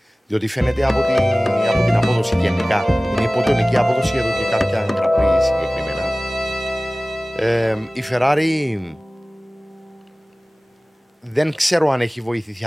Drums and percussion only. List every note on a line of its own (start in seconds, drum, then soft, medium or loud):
0.61 davul low medium
0.76 davul high soft
0.90 davul high medium
1.05 davul high soft
1.18 davul high medium
1.33 davul high soft
1.46 davul high medium
1.62 davul high soft
1.75 davul low medium
1.90 davul high soft
2.03 davul high medium
2.19 davul high soft
2.32 davul high medium
2.48 davul high soft
2.60 davul high medium
2.76 davul high soft
2.88 davul low medium
3.05 davul high soft
3.18 davul high medium
3.34 davul high soft
3.47 davul high medium
3.62 davul high soft
3.76 davul high medium
3.91 davul high soft
4.04 davul low medium
4.20 davul high soft
4.48 davul high soft
4.61 davul high medium
4.77 davul high soft
4.89 davul high medium
5.04 davul high soft
5.17 davul low medium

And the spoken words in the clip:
Διότι φαίνεται από, τη, από την απόδοση γενικά. Είναι υποτονική απόδοση εδώ και κάποια γραπρή συγκεκριμένα. Ε, η Ferrari δεν ξέρω αν έχει βοηθηθεί